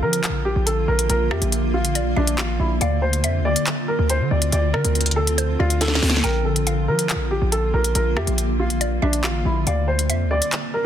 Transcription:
Already playing: D3 A#3 F4 F5
0.02 F3 A#4
0.13 closed hi-hat
0.24 clap, closed hi-hat
0.29 A#1
0.45 G4
0.56 A#1
0.66 A4, closed hi-hat
0.88 A#1 A#4
0.99 closed hi-hat
1.09 A#1 A#4, closed hi-hat
1.31 F2 G4 E5, cross-stick
1.42 A#1, closed hi-hat
1.52 closed hi-hat
1.74 F4
1.85 closed hi-hat
1.95 D5, closed hi-hat
2.16 A#1 D4 E5
2.27 closed hi-hat
2.38 A1 F4, clap, closed hi-hat
2.60 A#1 E4
2.81 D2 C4 F4 D5 F5, closed hi-hat
3.02 C5
3.13 closed hi-hat
3.24 F2 E5, closed hi-hat
3.40 D2
3.45 D5
3.56 closed hi-hat
3.67 clap, closed hi-hat
3.88 A#4
3.99 D2
4.10 C5, closed hi-hat
4.20 D3
4.31 D2 D5
4.42 closed hi-hat
4.52 D2 D5, closed hi-hat
4.73 D3 A#4 D5, cross-stick
4.85 D2, closed hi-hat
4.95 closed hi-hat
5.01 closed hi-hat
5.06 closed hi-hat
5.11 closed hi-hat
5.16 A4
5.27 closed hi-hat
5.38 C5, closed hi-hat
5.59 D2 F4 D5
5.70 closed hi-hat
5.81 A4, snare, closed hi-hat
5.88 snare
5.95 snare
6.02 D2, snare, open hi-hat
6.10 snare
6.17 snare
6.24 A#1 A#3 A#4 G5, closed hi-hat
6.45 A4
6.56 closed hi-hat
6.67 F5, closed hi-hat
6.88 F3 A#4
6.99 closed hi-hat
7.09 clap, closed hi-hat
7.15 A#1
7.31 G4
7.42 A#1
7.52 A4, closed hi-hat
7.74 A#1 A#4
7.84 closed hi-hat
7.95 A#1 A#4, closed hi-hat
8.17 F2 G4 E5, cross-stick
8.27 A#1, closed hi-hat
8.38 closed hi-hat
8.60 F4
8.70 closed hi-hat
8.81 D5, closed hi-hat
9.02 A#1 D4 E5
9.13 closed hi-hat
9.24 A1 F4, clap, closed hi-hat
9.45 A#1 E4
9.67 D2 D3 C4 F4 D5 F5, closed hi-hat
9.88 C5
9.99 closed hi-hat
10.09 F2 E5, closed hi-hat
10.26 D2
10.31 D5
10.42 closed hi-hat
10.52 clap, closed hi-hat
10.74 A#4

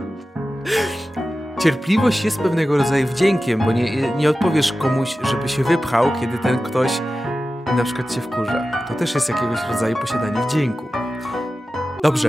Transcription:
Already playing: F#3 A#3 C#4 A#4 C#5 F#5
0.35 C#2 C#3
0.76 F1 F2 G#4 C#5 G#5
1.16 D#2 D#3 F#4 D#5 F#5
1.56 F#3 A#3 C#4 C#5 A#5 C#6
1.97 G#1 G#2 C5 G#5 C6
2.38 F#3 G#3 D#4 A#4 A#5
2.79 C#2 C#3 G#4 F5 G#5
3.20 F3 B3 C#4 F4 C#5 F5
3.60 G#1 G#2 G#4 F5 G#5
4.01 F3 B3 C#4 A#4 F5 A#5
4.35 G5
4.41 G#1 G#2 G#4 F5 G#5
4.83 F3 B3 C#4 D#5 B5 D#6
5.19 D#6
5.23 C#2 C#3 C#5 A#5 C#6
5.65 F3 B3 D#4 B4 G#5 B5
6.02 F#2 A#3 A#4 F#5 A#5
6.44 G#2 B3 F#4 C#5 F#5
6.84 A#2 C#4 A#4 F#5 A#5
7.24 C#3 F4
7.66 B1 B2 B4 F#5 B5
8.09 F#3 A#3 D#4
8.32 D#5 D#6
8.48 B1 B2 F5 F6
8.73 F#5 D6 F#6
8.90 F#3 B3 D4
9.15 D5 D6
9.31 F#1 F#2 D#5 D#6
9.54 F5 F6
9.69 F#3 A#3 C#4 D#5 D#6
9.95 C#5 C#6
10.10 B1 B2 D#5 D#6
10.35 B4 F#5 B5
10.51 F#3 B3 D#4
10.93 B1 B2 D5 B5 D6
11.25 C#6
11.32 F#3 B3 D4 B4 F#5 B5
11.68 A#5
11.74 F#1 F#2 B4 B5

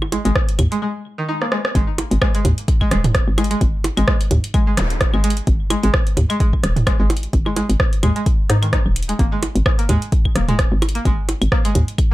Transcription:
Already playing: G#1
0.02 percussion blips, claves
0.12 G#3, closed hi-hat, percussion blips
0.25 G#1 G#3, closed hi-hat
0.36 kick, cross-stick
0.49 closed hi-hat
0.59 D#2, closed hi-hat, mid tom, claves
0.72 G#3, closed hi-hat
0.82 G#3
1.18 D#3
1.29 D#4
1.42 A#3, cross-stick
1.52 G#3, cross-stick
1.65 cross-stick
1.75 G#1 G#3, kick, closed hi-hat
1.98 closed hi-hat, percussion blips
2.11 G#1, closed hi-hat
2.22 G#3, kick, cross-stick, claves
2.35 G#3, closed hi-hat
2.45 D#2, closed hi-hat, mid tom
2.58 closed hi-hat
2.68 kick, closed hi-hat
2.81 G#3, kick, claves
2.91 D#1 G#3, cross-stick, closed hi-hat
3.04 closed hi-hat, mid tom
3.15 kick, cross-stick, closed hi-hat
3.28 G#1
3.38 G#3, closed hi-hat, percussion blips, claves
3.44 closed hi-hat
3.51 G#3, closed hi-hat
3.61 G#1, kick, closed hi-hat
3.84 closed hi-hat, percussion blips
3.97 G#1 G#3, closed hi-hat, claves
4.08 G#3, kick, cross-stick
4.21 closed hi-hat
4.31 D#2, closed hi-hat, mid tom
4.44 closed hi-hat
4.54 G#3, kick, closed hi-hat, claves
4.67 G#3
4.77 D#1, cross-stick, closed hi-hat, zap
4.90 closed hi-hat
5.01 kick, cross-stick, closed hi-hat
5.14 G#1 G#3, claves
5.24 G#3, closed hi-hat
5.30 closed hi-hat
5.37 closed hi-hat
5.47 G#1, kick, closed hi-hat
5.70 G#3, closed hi-hat, percussion blips, claves
5.83 G#1 G#3, closed hi-hat
5.94 kick, cross-stick
6.07 closed hi-hat
6.17 D#2, closed hi-hat, mid tom
6.30 G#3, closed hi-hat, claves
6.40 G#3, kick, closed hi-hat
6.53 kick
6.64 D#1, cross-stick, closed hi-hat
6.76 closed hi-hat, mid tom
6.87 G#3, kick, cross-stick, closed hi-hat, claves
7.00 G#1 G#3
7.10 closed hi-hat, percussion blips
7.17 closed hi-hat
7.23 closed hi-hat
7.33 G#1, kick, closed hi-hat
7.46 G#3, percussion blips, claves
7.56 G#3, closed hi-hat, percussion blips
7.69 G#1, closed hi-hat
7.80 kick, cross-stick
7.93 closed hi-hat
8.03 D#2 G#3, closed hi-hat, mid tom, claves
8.16 G#3, closed hi-hat
8.26 kick, closed hi-hat
8.50 G#2 D#4, cross-stick, closed hi-hat
8.62 D#3, closed hi-hat, claves
8.73 D#4, kick, cross-stick, closed hi-hat
8.86 D#1
8.96 closed hi-hat
9.03 closed hi-hat
9.09 G#3, closed hi-hat
9.19 G#1 A#3, kick, closed hi-hat
9.32 G#3
9.43 closed hi-hat, percussion blips
9.55 G#1, closed hi-hat
9.66 kick, cross-stick, claves
9.79 A#3, closed hi-hat
9.89 D#2 G#3, closed hi-hat, mid tom
10.02 closed hi-hat
10.12 kick, closed hi-hat
10.25 kick, claves
10.36 D#1 A#3, cross-stick, closed hi-hat
10.48 G#3, closed hi-hat, mid tom
10.59 kick, cross-stick, closed hi-hat
10.72 G#1
10.82 closed hi-hat, percussion blips, claves
10.89 closed hi-hat
10.95 A#3, closed hi-hat
11.05 G#1 G#3, kick, closed hi-hat
11.29 closed hi-hat, percussion blips
11.42 G#1, closed hi-hat, claves
11.52 A#3, kick, cross-stick
11.65 G#3, closed hi-hat
11.75 D#2, closed hi-hat, mid tom
11.88 closed hi-hat
11.98 kick, closed hi-hat, claves

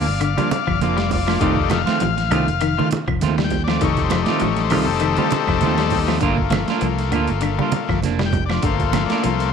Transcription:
Already playing: D3 D5 F5
0.08 G1, muted clean electric guitar stroke
0.21 D3 D5 F5, muted clean electric guitar stroke, closed hi-hat, high conga, claves
0.38 F3 G3 A#3 D4 F4, closed hi-hat, high conga
0.51 D5 F5, muted clean electric guitar stroke, closed hi-hat, high conga
0.67 G1 F3, kick, claves
0.81 F1 F3 A#3 D4 F4 D5, closed hi-hat, high conga
0.97 G3, muted clean electric guitar stroke, snare, closed hi-hat
1.10 F4 D5, muted clean electric guitar stroke, kick, open hi-hat, low conga
1.28 F3 A#3 D4 F4, snare, claves
1.39 F1 D#3 G3 A3 C4 D#4 F4 D5, kick, closed hi-hat, high conga
1.57 muted clean electric guitar stroke, kick
1.70 F3 F5, muted clean electric guitar stroke, snare, closed hi-hat, high conga, claves
1.86 D#3 A3 C4 F4, snare, closed hi-hat
2.00 A1 F3, closed hi-hat, high conga, low conga
2.17 muted clean electric guitar stroke, snare, closed hi-hat
2.31 C2 D#3 A3 C4 F4, closed hi-hat, low conga, claves
2.48 F1, muted clean electric guitar stroke, closed hi-hat
2.61 D#3, muted clean electric guitar stroke, closed hi-hat, high conga, claves
2.78 D#3 A3 F4, muted clean electric guitar stroke, high conga
2.91 muted clean electric guitar stroke, closed hi-hat, high conga
3.08 F1 F3, kick, claves
3.21 D#2 D#3 A3 C4 F4, snare, closed hi-hat, high conga
3.38 G3, muted clean electric guitar stroke, snare, high conga
3.44 G5
3.50 muted clean electric guitar stroke, kick, snare, closed hi-hat, low conga
3.64 D5, snare, claves
3.68 F3 A3 C4 F4
3.81 F1 D#3 G3 A3 D#4 C#5, kick, snare, closed hi-hat, high conga
3.97 muted clean electric guitar stroke, kick, snare, closed hi-hat
4.04 C5
4.10 F3, muted clean electric guitar stroke, snare, closed hi-hat, high conga, claves
4.24 D5, snare, closed hi-hat
4.28 D#3 A3 C4 F4
4.40 A1 F3, closed hi-hat, high conga, low conga
4.44 C#5
4.56 muted clean electric guitar stroke, snare, closed hi-hat
4.64 C5
4.70 C2 D#3 A3 F4, muted clean electric guitar stroke, open hi-hat, high conga, low conga, claves
4.83 C4 A4
4.87 F1, muted clean electric guitar stroke
5.00 D#3, muted clean electric guitar stroke, closed hi-hat, high conga, claves
5.17 D#3 G3 A3 C4 F4, closed hi-hat, high conga
5.31 muted clean electric guitar stroke, snare, closed hi-hat, high conga
5.47 F1 F3, kick, snare, claves
5.61 D#2 D#3 A3 C4 F4, snare, closed hi-hat, high conga
5.78 G3, muted clean electric guitar stroke, snare, closed hi-hat
5.90 muted clean electric guitar stroke, kick, open hi-hat, low conga
6.08 F3 A3 C4 F4, snare, claves
6.21 G1 D3 A3 A#3 D4 F4, kick, closed hi-hat, high conga
6.38 muted clean electric guitar stroke, kick
6.50 F3, muted clean electric guitar stroke, snare, closed hi-hat, high conga, claves
6.68 A#3 D4 F4, snare, closed hi-hat
6.81 C2 F3, closed hi-hat, high conga
6.99 muted clean electric guitar stroke, snare, closed hi-hat
7.12 D2 D3 A#3 D4 F4, closed hi-hat, low conga, claves
7.28 G1, closed hi-hat
7.32 muted clean electric guitar stroke
7.41 D3, closed hi-hat, high conga, claves
7.45 muted clean electric guitar stroke
7.59 G3 A#3 D4 F4, high conga
7.72 A3 A#3 F4, muted clean electric guitar stroke, closed hi-hat, high conga
7.89 G1 F3, kick, snare, claves
8.02 F1 A#3 D4, snare, closed hi-hat, high conga
8.19 G3, snare, high conga
8.23 G5, muted clean electric guitar stroke
8.32 kick, closed hi-hat, low conga
8.37 muted clean electric guitar stroke
8.46 D5, claves
8.50 F3 F4, snare
8.55 D4
8.63 G1 D3 A3 A#3 F4 C5, kick, closed hi-hat, high conga
8.80 muted clean electric guitar stroke, kick, closed hi-hat
8.85 C5
8.93 F3, muted clean electric guitar stroke, snare, closed hi-hat, high conga, claves
9.06 D5, closed hi-hat
9.10 A#3 D4 F4, muted fingered electric bass stroke, snare
9.23 C2 F3 C5, closed hi-hat, high conga
9.40 muted clean electric guitar stroke, snare, closed hi-hat
9.46 C5

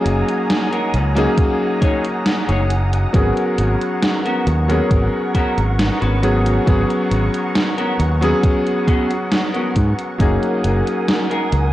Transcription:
Already playing: F#3 A#3 C#4 D#4 G#4 F#5 G#5 A#5 D#6
0.05 F#1, closed hi-hat
0.28 closed hi-hat
0.50 snare, closed hi-hat
0.72 D#4 G#4 A#4, closed hi-hat
0.94 C#2, closed hi-hat
1.15 F#3 A#3 C#4 D#4 G#4, muted clean electric guitar stroke, closed hi-hat
1.38 muted clean electric guitar stroke, kick, closed hi-hat
1.82 D#4 G#4 C#5, kick, closed hi-hat
2.05 closed hi-hat
2.26 muted clean electric guitar stroke, snare, closed hi-hat
2.49 F#1 D#4 G#4 C#5, closed hi-hat
2.70 closed hi-hat
2.93 muted clean electric guitar stroke, closed hi-hat
3.13 G#1 F#3 B3 C#4 G#4 A#4 C#6, kick, closed hi-hat
3.37 closed hi-hat
3.58 G#1, closed hi-hat
3.81 closed hi-hat
4.03 snare, closed hi-hat
4.25 B3 C#4 F#4 A#4, closed hi-hat
4.47 D#2, closed hi-hat
4.68 F#3 B3 C#4 G#4 A#4, muted clean electric guitar stroke, closed hi-hat
4.91 G#1, muted clean electric guitar stroke, kick, closed hi-hat
5.35 B3 C#4 F#4 A#4, kick, closed hi-hat
5.58 G#1, closed hi-hat
5.79 muted clean electric guitar stroke, snare, closed hi-hat
6.01 G#1 B3 C#4 F#4 B4, closed hi-hat
6.22 F#3 B3 C#4 G#4, closed hi-hat
6.45 muted clean electric guitar stroke, closed hi-hat
6.66 G#1 F#3 B3 C#4 G#4, kick, closed hi-hat
6.90 closed hi-hat
7.11 G#1, closed hi-hat
7.34 closed hi-hat
7.55 snare, closed hi-hat
7.78 B3 C#4 F#4 A#4, closed hi-hat
7.99 D#2, closed hi-hat
8.21 F#3 B3 C#4 G#4, muted clean electric guitar stroke, closed hi-hat
8.43 muted clean electric guitar stroke, kick, closed hi-hat
8.67 closed hi-hat
8.87 B3 C#4 F#4 G#4, kick, closed hi-hat
9.11 closed hi-hat
9.32 muted clean electric guitar stroke, snare, closed hi-hat
9.54 B3 C#4 F#4 A#4, closed hi-hat
9.76 G#2, kick, closed hi-hat
9.99 muted clean electric guitar stroke, closed hi-hat
10.18 F#1 F#3 A#3 C#4 D#4 G#4 A#4 G#5 D#6, kick, closed hi-hat
10.43 closed hi-hat
10.64 F#1, closed hi-hat
10.87 closed hi-hat
11.08 snare, closed hi-hat
11.31 D#4 G#4 A#4, closed hi-hat
11.52 C#2, closed hi-hat

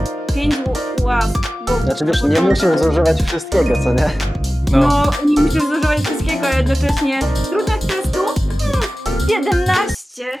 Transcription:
Already playing: D#4 F4 A#4 C5 D5 F5
0.06 closed hi-hat
0.29 kick, cross-stick, open hi-hat
0.43 G1
0.52 clap, closed hi-hat
0.66 C2, kick
0.75 D#4 A#4 C5 D5, open hi-hat
0.98 G1, kick, closed hi-hat
1.12 cross-stick
1.21 open hi-hat
1.35 G2 D6, kick, cross-stick, closed hi-hat
1.44 D6, clap, closed hi-hat
1.67 D1 A#3 F4 G4 A4 F6, open hi-hat
1.81 D2, closed hi-hat
1.90 closed hi-hat
2.13 G6, kick, open hi-hat
2.27 G2
2.36 A#3 F4 G4 A4, clap, closed hi-hat
2.50 G1 A#6, kick
2.59 F3 C4 D4 E4 F6, open hi-hat
2.74 cross-stick
2.82 D2, closed hi-hat
2.97 cross-stick
3.06 open hi-hat
3.20 D1, kick, cross-stick, closed hi-hat
3.29 clap, closed hi-hat
3.52 C2 D#4 A#4 C5 D5, open hi-hat
3.66 G1 D#7, closed hi-hat
3.75 C2 D#7, closed hi-hat
3.98 kick, cross-stick, open hi-hat
4.12 G1
4.21 clap, closed hi-hat
4.35 C2, kick
4.44 open hi-hat
4.67 G1 C4 C5, kick, closed hi-hat, tambourine
4.81 cross-stick, tambourine
4.90 open hi-hat
5.04 G2 D6, kick, cross-stick, closed hi-hat, tambourine
5.13 D6, clap, closed hi-hat, tambourine
5.27 tambourine
5.36 D1 A#3 F4 G4 A4 F6, open hi-hat
5.50 D2, closed hi-hat, tambourine
5.59 C6, closed hi-hat, tambourine
5.74 tambourine
5.83 kick, open hi-hat
5.97 G2, tambourine
6.06 A#3 F4 G4 A4, clap, closed hi-hat, tambourine
6.19 G1, kick, tambourine
6.29 F3 C4 D4 E4, open hi-hat
6.43 cross-stick, tambourine
6.52 D2, closed hi-hat, tambourine
6.66 cross-stick, tambourine
6.75 open hi-hat
6.89 D1 A5, kick, cross-stick, closed hi-hat, tambourine
6.98 A5, clap, closed hi-hat, tambourine
7.12 tambourine
7.21 C2 D#4 A#4 C5 D5, open hi-hat
7.35 G1, closed hi-hat, tambourine
7.44 closed hi-hat, tambourine
7.59 tambourine
7.67 kick, cross-stick, open hi-hat
7.81 G1, tambourine
7.90 clap, closed hi-hat, tambourine
8.04 C2, kick, tambourine
8.13 D#4 A#4 C5 D5, open hi-hat
8.27 tambourine
8.36 G1, kick, closed hi-hat, tambourine
8.50 cross-stick, tambourine
8.59 open hi-hat
8.73 G2 D6, kick, cross-stick, closed hi-hat, tambourine
8.83 D6, clap, closed hi-hat, tambourine
8.97 tambourine
9.05 D1 A#3 F4 G4 A4 F6, open hi-hat
9.20 D2, closed hi-hat, tambourine
9.29 closed hi-hat, tambourine
9.43 tambourine
9.52 G6, kick, open hi-hat
9.66 G2, tambourine
9.75 A#3 F4 G4 A4, clap, closed hi-hat, tambourine
9.89 G1 A#6, kick, tambourine

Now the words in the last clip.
5 łask bogów Znaczy na wiesz, nie musisz zużywać wszystkiego, co nie? No, No, nie musisz zużywać wszystkiego, a jednocześnie trudność testu? Hmm, 17.